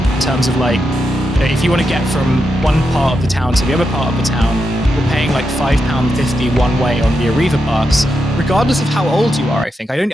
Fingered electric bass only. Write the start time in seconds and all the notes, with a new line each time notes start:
0.04 B0
1.36 D1
1.78 B0
2.67 E1
3.11 B0
3.54 B0
4.42 A1
4.85 B0
5.29 C#1
5.72 B0
6.59 F#1
7.03 D1
7.91 C#1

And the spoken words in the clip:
in terms of like Mm. you know if you want to get from one part of the town to the other part of the town, you're paying like five pound fifty one way on the Arriva bus, regardless of how old you are. I think I don't.